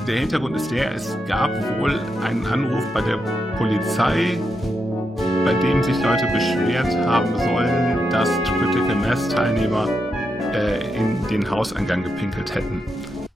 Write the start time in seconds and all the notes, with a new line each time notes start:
Already playing: G#2 D#3 G#3 G#4 C5
0.22 D#2, concert bass drum, snare
0.48 G#3 D#4 A4 C#5
0.64 snare
0.76 A2 F#3 A3 B4 D#5, concert bass drum, snare, crash
1.04 F#3 C#4 F#4 A4 C#5, snare
1.31 A2 C#5 F#5, concert bass drum
1.60 F#3 C#4 F#4 B4 D#5, snare
1.87 A2 A4 C#5, concert bass drum, snare
2.15 F#3 C#4 F#4 G#4 B4
2.41 A2 F#4 A4, concert bass drum, snare
2.68 F#3 C#4 F#4 A4 C#5
2.84 snare
2.96 A2 F#3 A3 G#4 B4, concert bass drum, snare
3.23 A3 D#4 F#4 A4, snare
3.51 A2 A4 C#5, concert bass drum
3.80 A3 D#4 F#4, snare
4.08 A2, concert bass drum, snare
4.36 A3 D#4 F#4
4.62 A2, concert bass drum, snare
4.91 A3 D#4 F#4
5.17 F#2 F#3 A3 A4 C#5, concert bass drum, snare, crash
5.46 A3 C#4 F#4, snare
5.73 C#2, concert bass drum
6.00 A3 C#4 F#4 E5 G#5, snare
6.28 F2 G#3 B3, concert bass drum, snare
6.55 B3 D4 G#4 D5 F#5
6.82 F2 D5 F5, concert bass drum, snare
7.11 B3 D4 G#4 D5 F#5
7.25 snare
7.38 F2 C#5 F5, concert bass drum, snare
7.65 B3 C#4 G#4 C#5 F5, snare
7.92 F2 G#4 C#5, concert bass drum
8.20 B3 C#4 G#4, snare
8.48 F#2 F#3 A3, concert bass drum, snare
8.75 A3 C#4 F#4
9.02 C#2, concert bass drum, snare
9.27 A3 C#4 F#4 B4 D5
9.44 snare
9.56 B1 G#3 C#5 E5, concert bass drum, snare, crash
9.83 G#3 B3 D4 B4 D5, snare
10.12 B1 D5 G#5, concert bass drum
10.38 G#3 B3 D4 C#5 E5, snare
10.67 B1 B4 D5, concert bass drum, snare
10.94 G#3 B3 D4 A4 C#5
11.22 B1 G#4 B4, concert bass drum, snare
11.49 G#3 B3 D4 F#4 A4
11.64 snare
11.77 C#2 F3 G#3 F4 G#4, concert bass drum, snare
12.05 F3 G#3 C#4, snare
12.31 G#1 A3, concert bass drum
12.57 F3 G#3 C#4, snare
12.87 C#2 C#4, concert bass drum, snare
13.14 F3 G#3 A3 C#4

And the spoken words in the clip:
der Hintergrund ist der, es gab wohl einen Anruf bei der Polizei, bei dem sich Leute beschwert haben sollen, dass Critical Mass Teilnehmer äh, in den Hauseingang gepinkelt hätten.